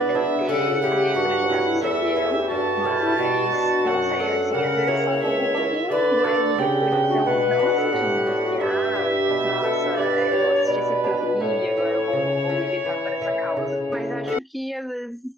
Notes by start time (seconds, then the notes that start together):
Already playing: G#3 B3 D4 E4 B4 D5
0.14 G#3 D4 E4 E5
0.48 C#3 A4 F#5
0.82 A3 C#4 E4 G4
1.15 G2 F#4
1.49 A3 C#4 E4
1.67 E4
1.82 E2 A4 E5
2.16 A3 C#4 E4
2.33 G4
2.48 G2 F#4 A5
2.84 A3 C#4 E4
3.01 E4
3.17 B2 F#4
3.52 B3 D4
3.85 F#2 F#5
4.20 B3 D4 A4
4.54 C#3 A#4 F#5
4.87 A#3 E4 F#4 C#5
5.23 C#2 E5
5.56 A#3 E4 F#4
5.90 D3 B4 D5
6.24 B3 D4 F#4 A4
6.58 C#3 G4 G5
6.92 B3 D4 F#4
7.09 F#4
7.25 B2 B4 F#5
7.59 B3 D4 F#4
7.78 A4
7.92 A2 G4
8.26 B3 D4 F#4
8.46 F#4
8.60 G2 G4 E5
8.95 B3 D4 G4
9.29 B2
9.63 B3 D4 G4 A4
9.97 G2 B4 D5
10.32 B3 D4 G4 C#5
10.67 B2 B4 D5
11.04 B3 D4 G4 C#5
11.09 B4
11.40 A2 C#5
11.77 A3 C#4 E4
12.12 C#3
12.49 A3 C#4 E4
12.85 E3
13.21 A3 C#4 E4
13.56 C#3
13.92 A3 C#4 E4
14.26 D2 A4 F#5